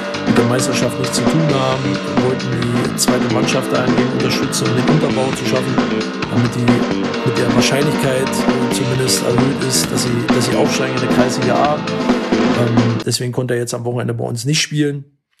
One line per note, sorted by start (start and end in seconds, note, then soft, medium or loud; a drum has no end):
0.00 9.80 G3 medium
0.00 2.59 D4 medium
0.00 2.59 A#4 medium
0.00 2.59 D5 medium
0.04 tambourine soft
0.14 0.24 G1 medium
0.14 ride medium
0.14 tambourine medium
0.26 0.35 D2 medium
0.26 snare medium
0.26 tambourine soft
0.26 low conga loud
0.36 snare loud
0.36 ride medium
0.36 tambourine soft
0.49 tambourine soft
0.59 0.69 C2 loud
0.59 ride medium
0.59 tambourine medium
0.59 high conga medium
0.71 snare soft
0.71 tambourine soft
0.82 1.00 G1 loud
0.82 kick loud
0.82 ride medium
0.82 tambourine soft
0.94 tambourine soft
0.94 high conga medium
1.04 1.14 G1 medium
1.04 ride medium
1.04 tambourine medium
1.04 low conga medium
1.17 snare soft
1.17 tambourine soft
1.17 low conga medium
1.26 snare loud
1.26 ride medium
1.26 tambourine soft
1.39 snare soft
1.39 tambourine soft
1.49 1.59 G2 loud
1.49 kick medium
1.49 open hi-hat medium
1.49 tambourine medium
1.62 1.70 G1 medium
1.62 tambourine soft
1.71 kick loud
1.71 ride medium
1.71 tambourine soft
1.71 low conga medium
1.85 1.93 G2 medium
1.85 ride soft
1.85 tambourine soft
1.94 ride medium
1.94 tambourine medium
1.94 high conga medium
2.07 2.37 G1 medium
2.07 tambourine soft
2.17 snare loud
2.17 ride medium
2.17 tambourine soft
2.29 ride soft
2.29 tambourine soft
2.29 high conga medium
2.39 ride medium
2.39 tambourine medium
2.52 2.60 E2 medium
2.52 tambourine soft
2.62 2.81 A1 medium
2.62 6.19 C4 medium
2.62 6.19 E4 medium
2.62 6.20 A4 medium
2.62 kick loud
2.62 ride medium
2.62 tambourine soft
2.75 snare soft
2.75 tambourine soft
2.85 2.95 A1 medium
2.85 kick medium
2.85 ride medium
2.85 tambourine medium
2.85 low conga loud
2.97 tambourine soft
2.97 low conga medium
3.07 snare loud
3.07 ride medium
3.07 tambourine soft
3.20 snare medium
3.20 tambourine soft
3.30 3.40 A2 loud
3.30 kick medium
3.30 ride medium
3.30 tambourine medium
3.42 3.50 A1 medium
3.42 snare medium
3.42 tambourine soft
3.52 ride medium
3.52 tambourine soft
3.65 tambourine soft
3.75 3.85 A1 medium
3.75 ride medium
3.75 tambourine medium
3.87 3.96 E2 medium
3.87 snare medium
3.87 tambourine soft
3.87 low conga loud
3.97 snare loud
3.97 ride medium
3.97 tambourine soft
4.10 tambourine soft
4.19 4.30 D2 loud
4.19 ride medium
4.19 tambourine medium
4.19 high conga medium
4.33 snare soft
4.33 tambourine soft
4.42 4.61 A1 loud
4.42 kick loud
4.42 ride medium
4.42 tambourine soft
4.55 tambourine soft
4.55 high conga medium
4.65 4.75 A1 medium
4.65 ride medium
4.65 tambourine medium
4.65 low conga medium
4.78 snare soft
4.78 tambourine soft
4.78 low conga medium
4.87 snare loud
4.87 ride medium
4.87 tambourine soft
5.00 snare soft
5.00 tambourine soft
5.09 5.20 A2 loud
5.09 kick medium
5.09 open hi-hat medium
5.09 tambourine medium
5.23 5.31 A1 medium
5.23 tambourine soft
5.33 kick loud
5.33 ride medium
5.33 tambourine soft
5.33 low conga medium
5.45 5.53 A2 medium
5.45 ride soft
5.45 tambourine soft
5.55 ride medium
5.55 tambourine medium
5.55 high conga medium
5.68 5.90 A1 medium
5.68 tambourine soft
5.78 snare loud
5.78 ride medium
5.78 tambourine soft
5.91 5.99 A2 medium
5.91 ride soft
5.91 tambourine soft
5.91 high conga medium
6.01 ride medium
6.01 tambourine medium
6.14 tambourine soft
6.22 6.42 G1 medium
6.22 9.80 A#3 medium
6.22 9.80 D4 medium
6.22 9.80 A#4 medium
6.22 kick loud
6.22 ride medium
6.22 tambourine soft
6.36 snare medium
6.36 tambourine soft
6.45 6.56 G1 medium
6.45 kick medium
6.45 ride medium
6.45 tambourine medium
6.45 low conga medium
6.58 tambourine soft
6.58 low conga medium
6.68 snare loud
6.68 ride medium
6.68 tambourine soft
6.81 snare medium
6.81 tambourine soft
6.91 7.01 G2 loud
6.91 kick medium
6.91 ride medium
6.91 tambourine medium
7.03 7.11 G1 medium
7.03 snare soft
7.03 tambourine soft
7.14 ride medium
7.14 tambourine soft
7.26 tambourine soft
7.36 7.46 G1 medium
7.36 ride medium
7.36 tambourine medium
7.48 7.56 D2 medium
7.48 snare soft
7.48 tambourine soft
7.48 low conga medium
7.58 snare loud
7.58 ride medium
7.58 tambourine soft
7.72 tambourine soft
7.81 7.91 C2 loud
7.81 ride medium
7.81 tambourine medium
7.81 high conga medium
7.93 snare soft
7.93 tambourine soft
8.03 8.22 G1 loud
8.03 kick loud
8.03 ride medium
8.03 tambourine soft
8.16 tambourine soft
8.16 high conga medium
8.26 8.36 G1 medium
8.26 ride medium
8.26 tambourine medium
8.26 low conga medium
8.39 snare soft
8.39 tambourine soft
8.39 low conga medium
8.48 snare loud
8.48 ride medium
8.48 tambourine soft
8.61 snare soft
8.61 tambourine soft
8.71 8.81 G2 loud
8.71 kick medium
8.71 open hi-hat medium
8.71 tambourine medium
8.84 8.92 G1 medium
8.84 tambourine soft
8.94 kick loud
8.94 ride medium
8.94 tambourine soft
8.94 low conga medium
9.06 9.14 G2 medium
9.06 ride soft
9.06 tambourine soft
9.17 ride medium
9.17 tambourine medium
9.17 high conga medium
9.29 9.58 G1 medium
9.29 tambourine soft
9.38 snare loud
9.38 ride medium
9.38 tambourine soft
9.51 ride soft
9.51 tambourine soft
9.51 high conga medium
9.61 ride medium
9.61 tambourine medium
9.74 9.82 E2 medium
9.74 tambourine soft
9.84 10.02 A1 loud
9.84 13.03 G3 medium
9.84 13.03 C4 medium
9.84 13.03 E4 medium
9.84 13.03 A4 medium
9.84 kick loud
9.84 ride medium
9.84 tambourine soft
9.96 snare soft
9.96 tambourine soft
10.06 10.16 A1 medium
10.06 kick loud
10.06 ride medium
10.06 tambourine medium
10.06 low conga medium
10.19 tambourine soft
10.19 low conga medium
10.28 snare loud
10.28 ride medium
10.28 tambourine soft
10.42 snare medium
10.42 tambourine soft
10.52 10.62 A2 loud
10.52 kick loud
10.52 ride medium
10.52 tambourine medium
10.64 10.72 A1 medium
10.64 snare medium
10.64 tambourine soft
10.74 ride medium
10.74 tambourine soft
10.87 tambourine soft
10.97 11.07 A1 medium
10.97 ride medium
10.97 tambourine medium
11.09 11.17 E2 medium
11.09 snare soft
11.09 tambourine soft
11.09 low conga loud
11.19 snare loud
11.19 ride medium
11.19 tambourine soft
11.32 tambourine soft
11.41 11.52 D2 loud
11.41 ride medium
11.41 tambourine medium
11.41 high conga medium
11.54 snare soft
11.54 tambourine soft
11.64 11.83 A1 medium
11.64 kick loud
11.64 ride medium
11.64 tambourine soft
11.77 tambourine soft
11.77 high conga medium
11.87 11.97 A1 medium
11.87 ride medium
11.87 tambourine medium
11.87 low conga medium
11.99 snare soft
11.99 tambourine soft
11.99 low conga medium
12.09 snare loud
12.09 ride medium
12.09 tambourine soft
12.22 snare soft
12.22 tambourine soft
12.32 12.42 A2 loud
12.32 snare medium
12.32 ride medium
12.32 tambourine medium
12.38 snare medium
12.38 ride medium
12.44 12.53 A1 medium
12.44 snare medium
12.44 ride medium
12.44 tambourine soft
12.50 snare medium
12.50 ride medium
12.54 ride medium
12.54 tambourine soft
12.54 low conga medium
12.67 ride soft
12.67 tambourine soft
12.67 high conga medium
12.77 snare loud
12.77 ride medium
12.77 tambourine medium
12.77 high conga medium
12.90 ride soft
12.90 tambourine soft